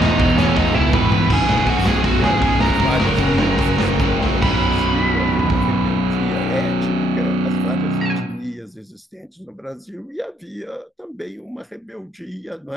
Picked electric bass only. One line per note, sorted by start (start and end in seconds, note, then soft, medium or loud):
0.03 0.19 E1 medium
0.19 0.36 E1 medium
0.39 0.55 E1 medium
0.56 0.73 E1 loud
0.75 0.91 C#1 medium
0.94 1.10 E1 medium
1.12 1.28 E1 medium
1.30 1.48 B0 medium
1.49 1.67 B0 medium
1.67 1.85 B0 medium
1.85 2.03 B0 medium
2.04 2.22 B0 medium
2.23 2.41 G#1 medium
2.42 2.60 B0 medium
2.61 2.79 B0 medium
2.80 2.98 F#1 loud
3.00 3.18 F#1 medium
3.19 3.57 F#1 medium
3.58 3.78 F#1 medium
3.81 3.99 F#1 medium
3.99 4.20 F#1 medium
4.23 4.42 A#1 medium
4.42 8.12 B0 medium